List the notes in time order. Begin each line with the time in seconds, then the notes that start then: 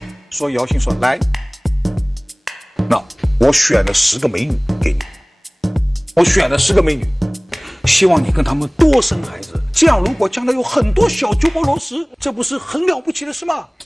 0.09 shaker
0.40 shaker
0.59 open hi-hat, shaker
0.71 kick, shaker
0.90 open hi-hat, low conga
1.03 shaker
1.21 kick, open hi-hat, shaker
1.34 finger snap, shaker
1.53 open hi-hat
1.66 kick, shaker
1.85 open hi-hat, low conga, shaker
1.97 kick, shaker
2.17 open hi-hat
2.29 shaker
2.47 finger snap, open hi-hat, shaker
2.61 shaker
2.79 low conga
2.92 shaker
3.10 open hi-hat, shaker
3.24 kick, shaker
3.43 open hi-hat
3.55 shaker
3.74 kick, open hi-hat, low conga, shaker
3.87 finger snap, shaker
4.06 open hi-hat
4.19 shaker
4.38 open hi-hat, shaker
4.50 kick, shaker
4.69 open hi-hat, low conga
4.81 kick, shaker
5.01 finger snap, open hi-hat, shaker
5.14 shaker
5.45 shaker
5.64 open hi-hat, low conga, shaker
5.76 kick, shaker
5.96 open hi-hat
6.08 shaker
6.27 kick, open hi-hat, low conga, shaker
6.40 finger snap, shaker
6.58 cajon bass, cajon slap, open hi-hat
6.69 kick, cajon slap, shaker
6.90 open hi-hat, shaker
7.02 kick, shaker
7.22 open hi-hat, low conga
7.35 shaker
7.52 finger snap, cajon slap, open hi-hat, shaker
7.67 shaker
7.84 cajon bass
7.98 shaker
8.17 open hi-hat, low conga, shaker
8.29 kick, shaker
8.48 open hi-hat
8.62 shaker
8.79 kick, open hi-hat, shaker
8.93 finger snap, shaker
9.11 cajon bass, cajon slap, open hi-hat, low conga
9.23 cajon slap, shaker
9.43 open hi-hat, shaker
9.55 kick, shaker
9.74 open hi-hat
9.87 kick, shaker
10.06 finger snap, open hi-hat, low conga, shaker
10.19 shaker
10.51 shaker
10.69 open hi-hat, shaker
10.82 kick, shaker
11.01 open hi-hat, low conga
11.13 shaker
11.32 kick, open hi-hat, shaker
11.45 finger snap, shaker
11.64 cajon bass, cajon slap, open hi-hat
11.76 kick, shaker